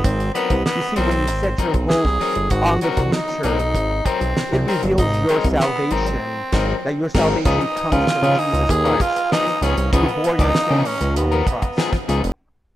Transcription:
<<
  \new Staff \with { instrumentName = "String section" } { \time 4/4 \key des \major \tempo 4 = 97 << { r1 | r1 | r1 | aes''1 |
bes''1 | } \\ { r1 | r1 | r1 | <ces'' ees'' f''>1~ |
<ces'' ees'' f''>1 | } >> }
  \new Staff \with { instrumentName = "Tenor saxophone" } { \time 4/4 \key des \major c'8 ces'8 ces'8 c'4 r8 aes'4 | ges'8 ges'8 ees'8 ees'4 c'4 c'8 | ees'8 aes8 ces'8 c'2 r8 | ees'8. f'8. ees'8 aes'8 f'8 ees'8 des'8 |
ces'8. ees'8. des'8 ces'4. r8 | }
  \new Staff \with { instrumentName = "Clean electric guitar" } { \time 4/4 \key des \major r8 <ges c' ees' bes'>16 r8. <ges c' ees' bes'>16 r8. <ges c' ees' bes'>16 r8. <ges c' ees' bes'>16 r16 | r8 <ges c' ees' bes'>16 r8. <ges c' ees' bes'>16 r8. <ges c' ees' bes'>16 r8. <ges c' ees' bes'>16 r16 | r8 <ges c' ees' bes'>16 r8. <ges c' ees' bes'>16 r8. <ges c' ees' bes'>8 r8 <ges c' ees' bes'>8 | <f ces' ees' aes'>16 r8 <f ces' ees' aes'>16 r16 <f ces' ees' aes'>16 r8. <f ces' ees' bes'>16 r8 <f ces' ees' aes'>16 r16 <f ces' ees' aes'>16 r16 |
<f ces' ees' aes'>16 r8 <f ces' ees' aes'>16 r16 <f ces' ees' aes'>16 r8. <f ces' ees' bes'>16 r8 <f ces' ees' aes'>16 r16 <f ces' ees' aes'>16 r16 | }
  \new Staff \with { instrumentName = "Analog synth bass" } { \clef bass \time 4/4 \key des \major aes,,8 r16 c,16 r8 ces,8 aes,,8 r16 ces,16 c,16 c,16 r16 g,,16 | aes,,8 r16 c,16 r8 ces,8 aes,,8 r16 ces,16 c,16 c,16 r16 g,,16 | aes,,8 r16 c,16 r8 aes,,8 r8 aes,,8 r8 aes,,8 | des,16 r8 des,16 des16 des16 r16 des,16 ees,8 r4 des,16 c,16 |
des,16 r8 des,16 des16 des16 r16 des,16 ees,8 r4 des,16 f,,16 | }
  \new DrumStaff \with { instrumentName = "Drums" } \drummode { \time 4/4 <hh bd>16 hh16 hh16 <hh bd>16 sn8 hh16 hh16 hh16 hh16 <hh bd>16 <hh bd>16 sn16 <bd sn>16 <hho sn>16 hh16 | <hh bd>8 hh16 <hh bd>16 sn16 hh16 hh16 hh16 <hh bd>8 <hh bd>16 hh16 sn16 sn16 <hho sn>16 hh16 | <hh bd>16 hh16 hh16 <hh bd>16 sn8 hh16 hh16 r8 <cymc bd sn>8 r8 <cymc bd sn>8 | <hh bd>16 hh16 hh16 <hh bd>16 sn16 hh16 hho16 hh16 <hh bd>16 hh16 <hh bd>16 hh16 sn16 <hh sn>16 <hh sn>16 hh16 |
<hh bd>16 hh16 hh16 <hh bd>16 sn8 hho16 hh16 hh16 hh16 <hh bd>16 <hh bd>16 sn16 <hh bd sn>16 <hh sn>16 hh16 | }
>>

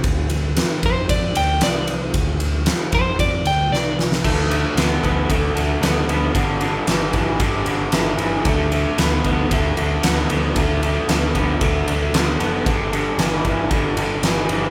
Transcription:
<<
  \new Staff \with { instrumentName = "Lead electric guitar" } { \time 4/4 \key d \minor \tempo 4 = 114 r4. c''8 d''8 g''8 d''8 r8 | r4. c''8 d''8 g''8 d''8 r8 | r1 | r1 |
r1 | r1 | r1 | }
  \new Staff \with { instrumentName = "Overdriven electric guitar" } { \clef bass \time 4/4 \key d \minor r1 | r1 | <d a>8 <d a>8 <d b>8 <d b>8 <d a>8 <d a>8 <d b>8 <d b>8 | <g, d>8 <g, d>8 <g, e>8 <g, e>8 <g, d>8 <g, d>8 <g, e>8 <g, e>8 |
<d a>8 <d a>8 <d b>8 <d b>8 <d a>8 <d a>8 <d b>8 <d b>8 | <d a>8 <d a>8 <d b>8 <d b>8 <d a>8 <d a>8 <d b>8 <d b>8 | <g, d>8 <g, d>8 <g, e>8 <g, e>8 <g, d>8 <g, d>8 <g, e>8 <g, e>8 | }
  \new Staff \with { instrumentName = "Picked electric bass" } { \clef bass \time 4/4 \key d \minor d,8 d,8 r8 f,8 f,8 d,8 c,4 | d,8 d,8 r8 f,8 f,8 d,8 c,4 | d,4 d,8 d,8 d,8 d,8 d,8 d,8 | g,,4 g,,8 g,,8 g,,8 g,,8 g,,8 g,,8 |
d,4 d,8 d,8 d,8 d,8 d,8 d,8 | d,4 d,8 d,8 d,8 d,8 d,8 fis,,8 | g,,4 g,,8 g,,8 g,,8 g,,8 g,,8 g,,8 | }
  \new DrumStaff \with { instrumentName = "Drums" } \drummode { \time 4/4 <bd cymr>8 cymr8 <cymr sn>8 <bd cymr>8 <bd cymr>8 cymr8 <cymr sn>8 cymr8 | <bd cymr>8 cymr8 <cymr sn>8 <bd cymr>8 <bd cymr>8 cymr8 sn8 sn16 sn16 | <cymc bd>8 cymr8 <cymr sn>8 <bd cymr>8 <bd cymr>8 cymr8 <cymr sn>8 cymr8 | <bd cymr>8 cymr8 <cymr sn>8 <bd cymr sn>8 <bd cymr>8 cymr8 <cymr sn>8 cymr8 |
<bd cymr>8 cymr8 <cymr sn>8 <bd cymr>8 <bd cymr>8 cymr8 <cymr sn>8 cymr8 | <bd cymr>8 cymr8 <cymr sn>8 <bd cymr>8 <bd cymr>8 cymr8 <cymr sn>8 cymr8 | <bd cymr>8 cymr8 <cymr sn>8 <bd cymr>8 <bd cymr>8 cymr8 <cymr sn>8 cymr8 | }
>>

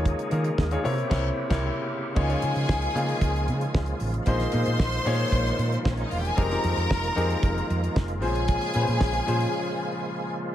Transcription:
<<
  \new Staff \with { instrumentName = "String section" } { \time 4/4 \key bes \dorian \tempo 4 = 114 r1 | <aes' aes''>2.~ <aes' aes''>8 r8 | <c'' c'''>2. \tuplet 3/2 { <c' c''>16 <des' des''>16 <ees' ees''>16 <f' f''>16 <g' g''>16 <aes' aes''>16 } | <bes' bes''>2. r8 <aes' aes''>8~ |
<aes' aes''>2.~ <aes' aes''>8 r8 | }
  \new Staff \with { instrumentName = "Grand piano" } { \time 4/4 \key bes \dorian <ees bes f' aes' des''>16 r16 <ees bes f' aes' bes'>8. <ees bes f' aes' des''>16 <c c' e' bes' des''>8 <c c' e' bes' des''>8 r16 <c c' e' bes' des''>8 r8. | <des bes ees' f' des''>16 <des bes ees' f' des''>4 r16 <des bes ees' f' aes'>4.~ <des bes ees' f' aes'>16 r8. | <bes, bes ees' aes' c''>8 <bes, bes ees' aes' c''>8. r16 <bes, bes ees' aes' des''>4.~ <bes, bes ees' aes' des''>16 r8. | <f c' ees' g' aes' bes'>16 <f c' ees' g' aes' bes'>4 r16 <f c' ees' g' aes' bes'>4.~ <f c' ees' g' aes' bes'>16 r16 <bes, f c' des' aes' c''>8~ |
<bes, f c' des' aes' c''>16 r16 <bes, f des' aes' b' c''>8. r16 <bes, f des' aes' c''>4.~ <bes, f des' aes' c''>16 r8. | }
  \new Staff \with { instrumentName = "Tonewheel organ" } { \time 4/4 \key bes \dorian <ees' aes'>4. <e' g'>2~ <e' g'>8 | <bes f'>1~ | <bes f'>1~ | <bes f'>1~ |
<bes f'>1 | }
  \new Staff \with { instrumentName = "Tonewheel organ" } { \clef bass \time 4/4 \key bes \dorian << { <aes bes>4. c'2~ c'8 | <f aes>1~ | <f aes>1 | <f aes>2.~ <f aes>8 <f aes>8~ |
<f aes>1 | } \\ { des4. des2~ des8 | des1 | ees1~ | ees2.~ ees8 des8~ |
des1 | } >> }
  \new Staff \with { instrumentName = "Fingered electric bass" } { \clef bass \time 4/4 \key bes \dorian ees,8 ees8 ees,8 c8 c,8 r16 c,8 r8. | des,8 des16 des16 des,8 des8 des,8 des8 des,8 a,,8 | bes,,8 bes,16 bes,16 bes,,8 bes,8 bes,,8 bes,8 bes,,8 e,,8 | f,,8 f,16 f,16 f,,8 f,8 f,,8 f,8 f,,8 bes,,8~ |
bes,,8 bes,16 bes,16 bes,,8 bes,8 r2 | }
  \new DrumStaff \with { instrumentName = "Drums" } \drummode { \time 4/4 <hh bd>16 hh16 hh16 hh16 <bd sn>16 hh16 hho16 hh16 <cymc bd sn>8. <cymc bd sn>16 r4 | <cymc bd>16 hh16 hh16 hh16 <bd sn>16 hh16 hh16 hh16 <hh bd>16 hh16 hh16 hh16 <bd sn>16 hh16 hho16 hh16 | <hh bd>16 <hh sn>16 hh16 hh16 <bd sn>16 hh16 hh16 hh16 <hh bd>16 hh16 hh16 hh16 <bd sn>16 hh16 hho16 hh16 | <hh bd>16 <hh sn>16 hh16 hh16 <bd sn>16 hh16 hh16 hh16 <hh bd>16 hh16 hh16 hh16 <bd sn>16 hh16 hho16 hh16 |
<hh bd>16 <hh sn>16 hh16 hh16 <bd sn>16 hh16 hh16 hh16 r4 r4 | }
>>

